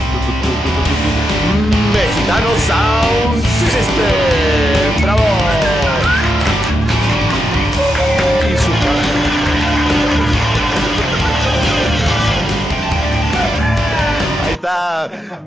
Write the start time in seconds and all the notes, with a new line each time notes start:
0.00 C2 C3 G3 C4
0.22 closed hi-hat
0.42 D1 D2 A2 D3, snare, closed hi-hat
0.64 E1 E2 B2 E3, snare
0.75 floor tom
0.85 D1 D2 A2 D3, kick, crash
1.29 G1 G2 D3 G3, snare, crash
1.50 D1 D2 A2
1.73 A1 A2 E3 A3, kick, crash
1.94 G1 G2 D3 G3, kick
2.17 snare, crash
2.37 F1 F2 C3 F3, kick
2.58 D1 D2 A2 D3, kick, crash
3.02 G1 G2 D3 G3, snare, crash
3.23 D1 D2 A2
3.43 A1 A2 E3 A3, kick, crash
3.66 G1 G2 D3 G3, kick, snare
3.88 snare, crash
4.08 F1 F2 C3 F3, kick
4.31 D1 D2 A2 D3, kick, crash
4.74 G1 G2 D3 G3, snare, crash
4.95 D1 D2 A2
5.17 A1 A2 E3 A3, kick, crash
5.39 G1 G2 D3 G3, kick
5.61 snare, crash
5.82 F1 F2 C3 F3, kick
6.04 D1 D2 A2 D3, kick, crash
6.46 G1 G2 D3 G3, snare, crash
6.68 D1 D2 A2
6.90 A1 A2 E3 A3, snare
7.01 snare
7.11 G1 G2 D3 G3
7.21 mid tom
7.32 F1 F2 C3 F3, snare
7.54 G1 G2 D3 G3, floor tom
7.65 floor tom
7.74 D1 D2 A2 D3, kick, crash
7.97 G5, open hi-hat
8.18 G1 G2 D3 G3 F5, snare, open hi-hat
8.30 D5, snare
8.40 D1 D2 A2 C5, open hi-hat
8.51 A4
8.60 A1 A2 E3 A3 G4, kick, open hi-hat
8.70 F4
8.80 G1 G2 D3 G3 D4, kick, open hi-hat
9.03 D4, snare, open hi-hat
9.25 F1 F2 C3 F3, kick, open hi-hat
9.46 D1 D2 A2 D3, kick, open hi-hat
9.68 open hi-hat
9.89 G1 G2 D3 G3, snare, open hi-hat
10.12 D1 D2 A2, open hi-hat
10.33 A1 A2 E3 A3, kick, open hi-hat
10.54 G1 G2 D3 G3, kick, open hi-hat
10.76 snare, open hi-hat
10.98 F1 F2 C3 F3, kick, open hi-hat
11.19 D1 D2 A2 D3 A5, kick, open hi-hat
11.41 G#5, open hi-hat
11.54 G5
11.62 G1 G2 D3 G3 F5, snare, open hi-hat
11.74 D5, snare
11.84 D1 D2 A2, open hi-hat
11.90 C5
11.99 A4
12.05 A1 A2 E3 A3, kick, open hi-hat
12.10 G4
12.27 G1 G2 D3 G3, kick, snare, open hi-hat
12.49 snare, open hi-hat
12.70 F1 F2 C3 F3 G5, kick, open hi-hat
12.82 A5
12.91 D1 D2 A2 D3 G5, kick, open hi-hat
13.02 D5
13.13 G5, open hi-hat
13.22 A5
13.33 G1 G2 D3 G3 G5, snare, open hi-hat
13.44 D5
13.54 D1 D2 A2 D5, open hi-hat
13.77 A1 A2 E3 A3, kick, open hi-hat
13.99 G1 G2 D3 G3, kick, open hi-hat
14.19 F1 F2 C3 F3, snare, open hi-hat
14.41 G1 G2 D3 G3, snare
14.53 floor tom